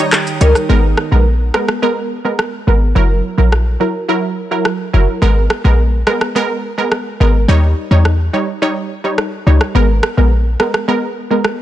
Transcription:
0.00 1.25 D#3 medium
0.00 0.37 G3 medium
0.00 0.38 D#4 medium
0.00 0.40 D#4 medium
0.00 0.11 G4 medium
0.00 0.38 C#5 medium
0.00 0.67 C#5 medium
0.00 0.75 C#5 medium
0.00 0.67 G5 medium
0.00 0.67 A#5 medium
0.00 0.67 D#6 medium
0.12 0.75 G4 medium
0.12 cross-stick loud
0.12 clap medium
0.12 shaker medium
0.27 shaker soft
0.41 0.54 C#2 medium
0.41 0.67 G3 medium
0.41 1.25 D#4 medium
0.41 0.67 D#4 medium
0.41 0.53 A#4 medium
0.41 0.67 C#5 medium
0.41 closed hi-hat medium
0.41 shaker soft
0.55 cross-stick medium
0.55 shaker medium
0.69 0.95 G#1 loud
0.69 1.08 G#3 medium
0.69 1.08 B3 medium
0.69 1.08 A#4 loud
0.97 cross-stick medium
1.12 1.50 A#1 medium
1.12 1.24 G#3 medium
1.12 1.24 B3 medium
1.12 1.24 A#4 medium
1.54 1.67 G#3 medium
1.54 1.67 B3 medium
1.54 1.67 A#4 medium
1.54 cross-stick loud
1.68 cross-stick medium
1.82 1.95 G#3 medium
1.82 1.95 B3 medium
1.82 1.95 A#4 loud
2.25 2.64 G#3 medium
2.25 2.64 B3 medium
2.25 2.64 A#4 medium
2.39 cross-stick medium
2.67 2.93 G#1 medium
2.67 2.93 G#3 medium
2.67 2.93 B3 medium
2.67 2.94 A#4 medium
2.95 3.21 F#1 loud
2.95 3.35 F#3 medium
2.95 3.35 E4 medium
2.95 3.35 A#4 loud
3.38 3.77 A#1 medium
3.38 3.50 F#3 medium
3.38 3.50 E4 medium
3.38 3.51 A#4 medium
3.52 cross-stick medium
3.80 3.93 F#3 medium
3.80 3.93 E4 medium
3.80 3.93 A#4 medium
4.08 4.21 F#3 medium
4.08 4.21 E4 medium
4.08 4.21 A#4 loud
4.51 4.90 F#3 medium
4.51 4.90 E4 medium
4.51 4.91 A#4 medium
4.65 cross-stick medium
4.93 5.07 F#1 medium
4.93 5.20 F#3 medium
4.93 5.20 E4 medium
4.93 5.20 A#4 medium
5.22 5.48 G#1 loud
5.22 5.61 G#3 medium
5.22 5.61 B3 medium
5.22 5.61 A#4 loud
5.50 cross-stick loud
5.64 6.03 A#1 medium
5.64 5.77 G#3 medium
5.64 5.77 B3 medium
5.64 5.77 A#4 medium
6.07 6.19 G#3 medium
6.07 6.20 B3 medium
6.07 6.20 A#4 medium
6.07 cross-stick medium
6.21 cross-stick medium
6.35 6.48 G#3 medium
6.35 6.48 B3 medium
6.35 6.48 A#4 loud
6.78 7.17 G#3 medium
6.78 7.17 B3 medium
6.78 7.17 A#4 medium
6.92 cross-stick medium
7.20 7.46 G#1 medium
7.20 7.46 G#3 medium
7.20 7.46 B3 medium
7.20 7.47 A#4 medium
7.48 7.74 D#2 loud
7.48 7.88 G3 medium
7.48 7.88 D#4 medium
7.48 7.88 C#5 loud
7.91 8.29 E2 medium
7.91 8.03 G3 medium
7.91 8.03 D#4 medium
7.91 8.04 C#5 medium
8.05 cross-stick medium
8.33 8.46 G3 medium
8.33 8.46 D#4 medium
8.33 8.46 C#5 medium
8.62 8.74 G3 medium
8.62 8.74 D#4 medium
8.62 8.74 C#5 loud
9.04 9.43 G3 medium
9.04 9.43 D#4 medium
9.04 9.43 C#5 medium
9.18 cross-stick medium
9.47 9.59 C#2 medium
9.47 9.73 G3 medium
9.47 9.73 D#4 medium
9.47 9.73 C#5 medium
9.61 cross-stick medium
9.75 10.01 G#1 loud
9.75 10.14 G#3 medium
9.75 10.14 B3 medium
9.75 10.14 A#4 loud
10.03 cross-stick loud
10.17 10.56 A#1 medium
10.17 10.30 G#3 medium
10.17 10.30 B3 medium
10.17 10.30 A#4 medium
10.60 10.72 G#3 medium
10.60 10.72 B3 medium
10.60 10.72 A#4 medium
10.60 cross-stick loud
10.74 cross-stick medium
10.88 11.00 G#3 medium
10.88 11.01 B3 medium
10.88 11.01 A#4 loud
11.30 11.43 G#3 medium
11.30 11.43 B3 medium
11.30 11.43 A#4 medium
11.44 cross-stick medium

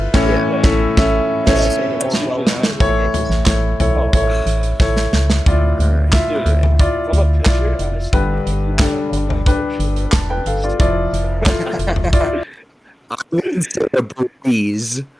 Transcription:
0.00 0.15 E4 medium
0.00 0.16 F4 medium
0.00 0.15 A4 medium
0.00 0.15 B4 loud
0.00 0.15 C5 medium
0.00 0.16 D5 medium
0.14 0.37 A1 loud
0.14 0.37 A2 loud
0.14 0.37 E3 medium
0.14 0.37 C#4 loud
0.14 0.37 E4 medium
0.14 0.37 A4 medium
0.14 0.37 C#5 medium
0.14 kick loud
0.14 snare medium
0.14 crash medium
0.64 0.86 A1 loud
0.64 0.87 C#4 medium
0.64 0.87 E4 loud
0.64 0.87 A4 loud
0.64 0.87 E5 loud
0.64 kick loud
0.64 snare loud
0.97 1.20 A1 loud
0.97 1.20 C#4 loud
0.97 1.20 E4 loud
0.97 1.20 A4 loud
0.97 1.20 E5 medium
0.97 kick loud
0.97 snare loud
1.47 1.70 A1 medium
1.47 1.70 C#4 medium
1.47 1.70 E4 medium
1.47 1.70 A4 medium
1.47 1.70 C#5 medium
1.47 kick medium
1.47 snare medium
1.47 crash medium
2.14 snare medium
2.47 snare loud
2.63 snare medium
2.80 3.08 A1 loud
2.80 3.76 A2 medium
2.80 3.76 E3 medium
2.80 3.32 E4 medium
2.80 3.32 A4 medium
2.80 3.32 C#5 loud
2.80 kick medium
2.80 closed hi-hat medium
3.14 closed hi-hat medium
3.14 floor tom medium
3.30 3.43 A1 loud
3.30 snare soft
3.46 3.74 A1 loud
3.46 3.73 E4 medium
3.46 3.73 A4 medium
3.46 3.73 C#5 medium
3.46 kick loud
3.46 snare loud
3.46 clap medium
3.46 closed hi-hat medium
3.80 4.07 B1 medium
3.80 4.06 E4 medium
3.80 4.06 A4 medium
3.80 4.06 C#5 medium
3.80 closed hi-hat medium
3.80 floor tom medium
4.13 4.41 A1 loud
4.13 4.65 E4 medium
4.13 4.65 A4 medium
4.13 4.65 C#5 medium
4.13 kick medium
4.13 closed hi-hat medium
4.46 4.74 A1 loud
4.46 closed hi-hat medium
4.63 closed hi-hat soft
4.80 5.07 A1 medium
4.80 5.32 E4 medium
4.80 5.32 A4 medium
4.80 5.32 C#5 medium
4.80 kick loud
4.80 snare soft
4.97 snare medium
5.13 5.41 C#2 medium
5.13 snare medium
5.30 snare medium
5.46 5.74 D2 medium
5.46 6.43 A2 medium
5.46 5.98 E4 medium
5.46 5.98 F4 medium
5.46 5.98 D5 medium
5.46 kick medium
5.46 closed hi-hat medium
5.79 6.21 D2 medium
5.79 closed hi-hat medium
6.13 6.65 E4 medium
6.13 6.65 F4 medium
6.13 6.65 E5 medium
6.13 kick loud
6.13 snare loud
6.13 clap medium
6.13 closed hi-hat medium
6.46 6.87 D2 medium
6.46 closed hi-hat medium
6.63 floor tom medium
6.79 7.31 E4 medium
6.79 7.31 F4 medium
6.79 7.31 D5 medium
6.79 kick medium
6.79 closed hi-hat medium
7.13 7.40 D2 loud
7.13 closed hi-hat medium
7.45 7.74 B1 loud
7.45 7.98 E4 medium
7.45 7.98 F4 medium
7.45 7.98 D5 medium
7.45 kick loud
7.45 snare medium
7.45 clap medium
7.45 closed hi-hat medium
7.79 8.07 F1 medium
7.79 closed hi-hat medium
8.13 8.40 G1 medium
8.13 9.09 G2 medium
8.13 9.09 D3 medium
8.13 8.64 D4 medium
8.13 8.64 G4 medium
8.13 8.65 B4 medium
8.13 kick medium
8.13 closed hi-hat medium
8.47 8.88 G1 medium
8.47 closed hi-hat medium
8.79 9.31 D4 medium
8.79 9.31 G4 medium
8.79 9.31 A4 medium
8.79 kick loud
8.79 snare loud
8.79 clap medium
8.79 closed hi-hat loud
9.13 9.54 G1 medium
9.13 closed hi-hat medium
9.30 floor tom medium
9.46 9.98 D4 medium
9.46 9.80 G4 medium
9.46 9.80 B4 medium
9.46 kick medium
9.46 closed hi-hat medium
9.79 10.07 G1 loud
9.79 closed hi-hat medium
9.96 closed hi-hat soft
10.12 10.40 E1 loud
10.12 10.29 A5 medium
10.12 kick loud
10.12 snare loud
10.12 clap medium
10.12 closed hi-hat medium
10.30 10.46 B4 medium
10.30 10.46 G5 medium
10.46 10.74 G1 medium
10.46 10.63 A4 medium
10.46 10.62 F5 medium
10.46 closed hi-hat medium
10.64 10.79 F4 medium
10.64 10.79 D5 medium
10.80 11.07 F1 medium
10.80 11.76 F3 medium
10.80 11.31 E4 medium
10.80 11.31 F4 medium
10.80 11.31 D5 medium
10.80 kick medium
10.80 closed hi-hat medium
11.13 11.54 F1 loud
11.13 closed hi-hat medium
11.46 11.97 E4 medium
11.46 11.97 F4 medium
11.46 11.97 A4 medium
11.46 kick loud
11.46 snare loud
11.46 clap medium
11.46 closed hi-hat medium
11.79 12.20 F1 medium
11.79 closed hi-hat medium
11.96 floor tom medium
12.12 12.43 E4 medium
12.12 12.43 F4 medium
12.12 12.43 D5 medium
12.12 kick medium
12.12 closed hi-hat medium

